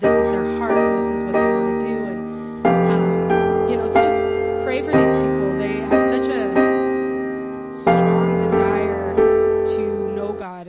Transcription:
<<
  \new Staff \with { instrumentName = "Upright piano" } { \time 4/4 \key f \mixolydian \tempo 4 = 92 <bes g' ees''>4 <bes g' d'' ees''>4 <bes g' ees''>2 | <a g' f''>4 <a g' g''>4 <a g' f''>4. <c' g' ees''>8~ | <c' g' ees''>4 <c' g' ees''>4 <c' g' ees''>2 | <a g' f''>4 <a g' a'>4 <a g' a'>2 | }
  \new Staff \with { instrumentName = "Upright piano" } { \clef bass \time 4/4 \key f \mixolydian <ees, ees>1 | <f,, f,>2.~ <f,, f,>8 <ees, ees>8~ | <ees, ees>2.~ <ees, ees>8 r8 | <f,, f,>1 | }
>>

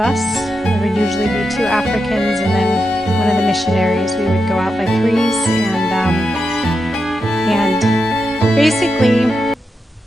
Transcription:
<<
  \new Staff \with { instrumentName = "Violin" } { \time 4/4 \key fis \minor \tempo 4 = 101 fis''8 a''8 gis''8 fis''8 eis''8 gis''8 fis''8 eis''8 | fis''4 fis''4 cis''4. r8 | a''8 cis'''8 b''8 a''8 gis''8 b''8 a''8 gis''8 | a''4 a''4 e''4. r8 | }
  \new Staff \with { instrumentName = "Violin" } { \time 4/4 \key fis \minor a'8 fis'8 a'8 fis'8 b'8 cis''8 b'8 cis''8 | a'8 fis'8 a'8 fis'8 a'8 fis'8 a'8 fis'8 | e'8 a'8 e'8 a'8 e'8 gis'8 e'8 gis'8 | e'8 a'8 e'8 a'8 e'8 a'8 e'8 a'8 | }
  \new Staff \with { instrumentName = "Viola" } { \time 4/4 \key fis \minor a8 cis'8 a8 cis'8 b8 cis'8 b8 cis'8 | a8 cis'8 a8 cis'8 a8 cis'8 a8 cis'8 | a8 cis'8 a8 cis'8 b8 d'8 b8 d'8 | a8 cis'8 a8 cis'8 a8 cis'8 a8 cis'8 | }
  \new Staff \with { instrumentName = "Cello" } { \clef bass \time 4/4 \key fis \minor fis,4 fis,4 cis,4 cis,4 | fis,4 fis,4 fis,4 fis,4 | a,4 a,4 e,4 e,4 | a,4 a,4 a,4 a,4 | }
>>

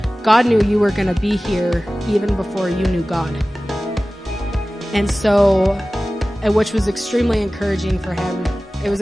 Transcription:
<<
  \new Staff \with { instrumentName = "Flute" } { \time 4/4 \key cis \dorian \tempo 4 = 107 r1 | r8 cis''8. r4. e''16 r8 gis''16 gis''16 | gis''16 r4. fis''4 r4 r16 | r1 | }
  \new Staff \with { instrumentName = "Analog synth pad" } { \time 4/4 \key cis \dorian << { fis''1 | dis''1~ | dis''1~ | dis''1 | } \\ { <bis gis'>1 | <e ais>1~ | <e ais>1 | <cis' fis'>1 | } >> }
  \new Staff \with { instrumentName = "Reed electric piano" } { \time 4/4 \key cis \dorian <ais bis dis' fis'>2~ <ais bis dis' fis'>8 <ais bis dis' gis'>8. <ais bis dis' fis'>8. | <ais dis' e' gis'>2~ <ais dis' e' gis'>8 <ais dis' e' gis'>8 <ais dis' e' gis'>16 r8. | <ais dis' e' gis'>2~ <ais dis' e' gis'>8 <ais dis' e' gis'>8 <ais dis' e' gis'>16 r8. | <ais cis' dis' fis'>2~ <ais cis' dis' fis'>8 <ais cis' dis' fis'>8 <ais cis' dis' fis'>16 r8. | }
  \new Staff \with { instrumentName = "Analog synth bass" } { \clef bass \time 4/4 \key cis \dorian r8. gis,,8. gis,,16 r16 gis,,16 r16 dis,,16 r8 fis,,16 bis,,16 r16 | cis,16 r8 cis,8. cis,4~ cis,16 r8. ais,,16 gis,,16 | r8. cis,8. cis,16 r16 cis,16 r16 gis,,16 r8 ais,,16 e,16 r16 | dis,16 r8 dis,8. dis,4~ dis,16 r8. cis,16 ais,,16 | }
  \new DrumStaff \with { instrumentName = "Drums" } \drummode { \time 4/4 <hh bd>16 hh16 <hho sn>16 hh16 <hh bd sn>16 hh16 hho16 hh16 <hh bd>16 <hh ss>16 <hho ss>16 hh16 <hh bd sn>16 hh16 hho16 hh16 | <hh bd>16 hh16 hho16 hh16 <hh bd sn>16 hh16 hho16 hh16 <hh bd>16 <hh ss>16 <hho ss>16 hh16 <hh bd sn>16 hh16 hho16 hh16 | <hh bd>16 hh16 <hho sn>16 hh16 <hh bd sn>16 hh16 hho16 hh16 <hh bd>16 <hh ss>16 <hho ss>16 hh16 <hh bd sn>16 hh16 hho16 hh16 | <hh bd>16 hh16 hho16 hh16 <hh bd sn>16 hh16 hho16 hh16 <hh bd>16 <hh ss>16 <hho ss>16 hh16 <hh bd sn>16 hh16 hho16 hh16 | }
>>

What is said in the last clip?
God knew you were going to be here even before you knew God. And so, which was extremely encouraging for him. It was